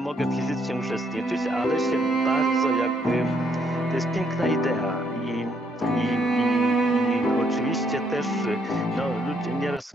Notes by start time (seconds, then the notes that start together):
Already playing: A3 C4 F4 G4 F5
0.17 C2 G4 B4 E5
0.66 G3
1.14 B3
1.63 C4 E4 G4 B4
3.03 B1 E3 D5
4.42 B3 D4 G4
5.81 A1 A3 B3 G4 A4
7.23 A3 C4 E4 G4
8.19 G3
8.69 A1 F3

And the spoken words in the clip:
mogę fizycznie uczestniczyć, ale się bardzo jakby, to jest piękna idea i, i, i, i oczywiście też, no ludzie nieraz